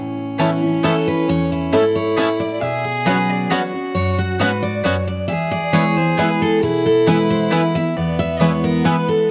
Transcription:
0.00 0.80 A2 medium
0.00 1.74 C#4 loud
0.38 0.61 E3 medium
0.38 0.50 A3 medium
0.38 0.48 B3 medium
0.38 0.62 B3 loud
0.38 0.50 C#4 medium
0.38 0.62 C#4 loud
0.38 0.48 E4 medium
0.38 0.50 E4 medium
0.38 0.61 E4 loud
0.38 0.49 C#5 medium
0.38 0.49 A5 medium
0.62 0.84 C#4 soft
0.62 0.83 E4 medium
0.83 1.26 E3 medium
0.83 0.94 A3 medium
0.83 0.93 B3 medium
0.83 1.26 B3 medium
0.83 0.94 C#4 medium
0.83 1.27 C#4 medium
0.83 0.93 E4 loud
0.83 0.94 E4 medium
0.83 1.27 E4 medium
0.83 1.06 A4 medium
0.83 0.93 C#5 medium
0.83 0.93 A5 medium
1.08 1.28 B4 medium
1.28 1.73 E2 medium
1.28 1.51 C#5 loud
1.52 1.72 E4 medium
1.72 2.15 G#2 medium
1.72 1.83 A3 medium
1.72 1.82 B3 medium
1.72 1.83 C#4 medium
1.72 1.82 E4 medium
1.72 2.61 E4 loud
1.72 1.83 E4 medium
1.72 1.95 A4 medium
1.72 1.82 C#5 medium
1.72 1.83 A5 medium
1.96 2.16 C#5 medium
2.16 2.60 A2 medium
2.16 2.28 A3 medium
2.16 2.26 B3 medium
2.16 2.28 C#4 medium
2.16 2.27 E4 medium
2.16 2.28 E4 medium
2.16 2.39 C#5 medium
2.16 2.27 C#5 medium
2.16 2.27 A5 loud
2.40 2.61 D5 medium
2.61 3.47 B2 medium
2.61 3.52 G#4 loud
2.61 2.84 E5 medium
2.84 3.06 G#4 medium
3.05 3.48 F#3 medium
3.05 3.15 B3 medium
3.05 3.49 B3 loud
3.05 3.17 B3 medium
3.05 3.49 C#4 loud
3.05 3.17 C#4 medium
3.05 3.15 F#4 medium
3.05 3.49 F#4 loud
3.05 3.17 F#4 medium
3.05 3.29 B4 medium
3.05 3.16 C#5 medium
3.05 3.16 F#5 loud
3.29 3.51 D5 loud
3.50 3.73 F#3 medium
3.50 3.60 B3 medium
3.50 3.73 B3 medium
3.50 3.61 B3 medium
3.50 3.73 C#4 medium
3.50 3.62 C#4 medium
3.50 3.60 F#4 loud
3.50 4.40 F#4 loud
3.50 3.62 F#4 medium
3.50 3.60 C#5 medium
3.50 3.65 C#5 loud
3.50 3.60 F#5 medium
3.73 3.95 C#4 soft
3.73 3.94 F#4 medium
3.95 4.40 F#2 medium
3.95 4.18 C#5 medium
4.18 4.39 F#4 medium
4.39 4.83 G#2 medium
4.39 4.49 B3 medium
4.39 4.51 B3 medium
4.39 4.51 C#4 medium
4.39 4.49 F#4 medium
4.39 5.04 F#4 medium
4.39 4.51 F#4 medium
4.39 4.62 B4 medium
4.39 4.50 C#5 medium
4.39 4.50 F#5 medium
4.63 4.84 D5 loud
4.84 5.27 F#2 medium
4.84 4.94 B3 medium
4.84 4.95 B3 medium
4.84 4.95 C#4 medium
4.84 4.94 F#4 medium
4.84 4.95 F#4 medium
4.84 4.94 C#5 loud
4.84 5.07 C#5 medium
4.84 4.94 F#5 medium
5.07 5.28 D5 medium
5.28 6.14 E2 medium
5.28 6.64 G#4 loud
5.28 5.51 E5 loud
5.51 5.73 D5 medium
5.73 5.95 E3 medium
5.73 5.96 G#3 medium
5.73 5.83 B3 medium
5.73 5.84 B3 medium
5.73 5.96 B3 loud
5.73 5.83 E4 medium
5.73 5.84 E4 medium
5.73 5.95 E4 medium
5.73 5.83 B4 medium
5.73 5.97 C#5 medium
5.73 5.83 G#5 medium
5.96 6.17 B3 soft
5.96 6.17 E4 medium
5.96 6.18 C5 medium
6.17 6.60 E3 medium
6.17 6.61 G#3 medium
6.17 6.27 B3 medium
6.17 6.61 B3 medium
6.17 6.29 B3 medium
6.17 6.27 E4 medium
6.17 6.29 E4 medium
6.17 6.61 E4 medium
6.17 6.27 B4 loud
6.17 6.41 B4 medium
6.17 6.28 G#5 medium
6.42 6.62 A4 medium
6.63 7.47 B2 medium
6.63 7.98 E4 loud
6.63 6.85 G#4 medium
6.86 7.07 A4 medium
7.06 7.49 E3 loud
7.06 7.50 G#3 loud
7.06 7.16 B3 medium
7.06 7.18 B3 medium
7.06 7.50 B3 loud
7.06 7.16 E4 medium
7.06 7.18 E4 medium
7.06 7.50 E4 loud
7.06 7.30 B4 medium
7.06 7.17 B4 medium
7.06 7.17 G#5 loud
7.30 7.52 C5 loud
7.51 7.74 E3 medium
7.51 7.74 G#3 medium
7.51 7.61 B3 medium
7.51 7.62 B3 medium
7.51 7.75 B3 medium
7.51 7.61 E4 medium
7.51 7.62 E4 medium
7.51 7.74 E4 medium
7.51 7.74 B4 medium
7.51 7.61 B4 loud
7.51 7.61 G#5 medium
7.75 7.96 B3 medium
7.75 7.95 E4 medium
7.75 7.97 E5 loud
7.96 8.81 E2 loud
7.96 9.31 B3 loud
7.96 8.19 D5 medium
8.19 8.40 E5 loud
8.40 8.83 E3 loud
8.40 8.83 G#3 medium
8.40 8.50 B3 medium
8.40 8.51 B3 medium
8.40 8.83 B3 loud
8.40 8.50 E4 medium
8.40 8.51 E4 medium
8.40 8.84 E4 loud
8.40 8.50 B4 medium
8.40 8.63 C#5 medium
8.40 8.50 G#5 medium
8.64 8.84 A#4 medium
8.84 9.27 E3 medium
8.84 9.27 G#3 medium
8.84 8.94 B3 medium
8.84 8.95 B3 medium
8.84 9.28 B3 medium
8.84 8.94 E4 medium
8.84 8.96 E4 medium
8.84 9.28 E4 medium
8.84 8.95 B4 medium
8.84 9.08 B4 loud
8.84 8.95 G#5 loud
9.09 9.29 A4 medium

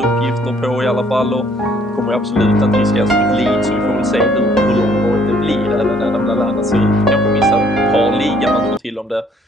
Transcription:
0.03 2.32 A#2 medium
0.03 1.98 A#4 medium
0.43 1.05 A#3 soft
0.82 1.44 G#3 soft
1.20 1.82 A#3 soft
1.59 1.98 G#3 soft
1.59 2.32 G#5 soft
1.59 2.34 A#5 soft
1.65 2.35 C#6 soft
1.99 2.36 A#3 soft
2.36 4.52 G#1 medium
2.36 4.52 G#2 medium
2.55 2.84 D#4 soft
2.73 3.03 C4 medium
2.73 3.10 C5 medium
2.93 3.22 G#4 medium
3.10 3.40 D#4 medium
3.10 3.47 F5 loud
3.30 3.58 C4 medium
3.46 3.76 G#4 medium
3.46 4.20 D#5 medium
3.65 3.94 D#4 medium
3.83 4.13 C4 medium
4.02 4.20 A#3 soft
4.20 4.49 C4 soft
4.20 4.56 C#5 medium
4.39 4.57 G#3 soft
4.57 6.67 G#1 medium
4.57 6.68 G#2 medium
4.57 6.36 C5 loud
4.77 5.04 F4 medium
4.95 5.22 C4 medium
5.13 5.40 G#4 soft
5.32 5.59 F4 medium
5.49 5.76 C4 medium
5.67 5.94 G#4 medium
5.84 6.12 F4 medium
6.02 6.30 C4 medium
6.19 6.36 A#3 medium
6.37 6.65 C4 medium
6.55 6.72 G#3 medium
6.72 8.77 G#1 medium
6.72 8.77 G#2 medium
6.90 7.18 D#4 soft
7.07 7.35 C4 medium
7.07 7.42 C#5 medium
7.25 7.52 G#4 medium
7.42 7.70 D#4 medium
7.42 7.77 G5 loud
7.59 7.87 C4 medium
7.76 8.05 G#4 medium
7.76 8.47 F5 medium
7.94 8.22 D#4 medium
8.11 8.40 C4 medium
8.29 8.47 A#3 medium
8.47 8.75 C4 medium
8.47 8.77 D#5 medium
8.64 8.77 G#3 medium

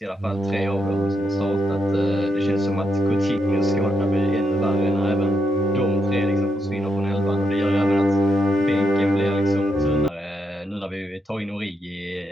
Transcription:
0.12 1.11 G2 soft
0.69 1.76 D4 soft
0.69 1.77 G4 soft
0.69 1.76 B4 soft
1.24 2.19 G2 soft
1.78 2.82 D4 soft
1.78 2.83 G4 soft
1.78 2.83 B4 soft
2.31 3.25 G2 soft
2.83 3.36 D4 soft
2.83 3.37 G4 soft
2.83 3.37 B4 soft
3.38 4.31 G2 soft
3.38 3.89 D4 soft
3.38 3.89 F#4 soft
3.38 3.89 C5 soft
3.89 4.93 D4 soft
3.89 4.93 F#4 soft
3.89 4.93 C5 soft
4.43 5.36 G2 soft
4.94 5.99 D4 soft
4.94 5.98 F#4 soft
4.94 6.00 C5 soft
5.49 6.41 G2 soft
6.01 6.53 D4 soft
6.01 6.53 F#4 soft
6.01 6.53 C5 soft
6.55 7.47 G2 soft
7.06 8.09 D4 soft
7.06 8.09 G4 soft
7.06 8.09 B4 soft
7.59 8.51 G2 soft
8.12 9.15 D4 soft
8.12 9.15 G4 soft
8.12 9.15 B4 soft
8.63 9.57 G2 soft
9.16 9.69 D4 soft
9.16 9.70 G4 soft
9.16 9.69 B4 soft
9.70 10.08 D2 soft
9.70 10.08 D4 soft
9.70 10.08 F#4 soft
9.70 10.08 C5 soft

